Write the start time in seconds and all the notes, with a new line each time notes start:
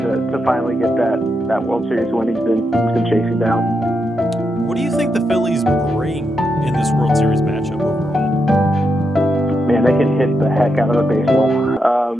Already playing: C3 G3 G4 C5 E5
0.10 C4 C5
0.30 G3
0.46 E4 D5
0.65 C4
0.83 E4 G4 C5 E5
1.03 C4
1.21 G3
1.40 E4
1.61 C4
1.79 G3
1.97 E4 C5
2.18 C4
2.35 E4 D5
2.56 C4
2.73 A#2 A#4 D5 F5
2.94 F3
3.12 A#3
3.30 F3
3.46 D4 G5
3.67 A#3
3.82 F4 F5
4.03 A#3
4.18 F3 A#4 E5
4.38 F4
4.56 A#3
4.75 F3
4.93 D4 D5
5.13 A#3
5.30 F4 E5
5.49 A#3
5.66 D2 A4 D5 F#5
5.85 A2
6.04 D3
6.22 A2
6.38 F#3 A5
6.57 D3
6.74 A3 G5
6.92 D3
7.09 A2 A4 D5 F#5
7.28 F#4
7.45 D3
7.63 A2
7.80 F#3 D5
7.98 D3
8.15 A3 F#5
8.32 D3
8.48 G2 B4 D5 G5
8.65 D3
8.82 B3
8.99 D3
9.15 D4 G4 B4 E5
9.35 B3
9.51 D4
9.69 B2
9.87 D3 G4 B4 D5
10.05 D4
10.22 G3
10.40 D3
10.56 D4 C5
10.76 B3
10.93 D4 D5
11.11 B3
11.28 C3 G4 C5 E5
11.47 G3
11.65 E4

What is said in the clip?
to, to finally get that, that World Series win he's been he's been chasing down. What do you think the Phillies bring in this World Series matchup overall? Man, they can hit the heck out of a baseball. Um,